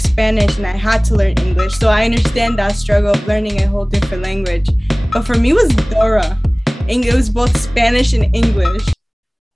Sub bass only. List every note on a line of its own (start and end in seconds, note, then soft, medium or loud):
0.00 0.94 F1 medium
0.93 1.49 A#1 medium
1.51 1.61 C2 medium
1.60 1.80 F1 medium
1.81 3.04 D#1 medium
3.50 4.48 D#1 medium
4.46 5.02 G1 loud
5.04 5.14 A#1 medium
5.12 5.33 D#1 medium
5.34 6.57 F1 loud
7.02 8.00 F1 medium
7.99 8.55 A#1 loud
8.57 8.67 C2 medium
8.65 8.86 F1 loud
8.87 8.93 D#1 medium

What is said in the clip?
Spanish and I had to learn English. So I understand that struggle of learning a whole different language. But for me, it was Dora. And it was both Spanish and English.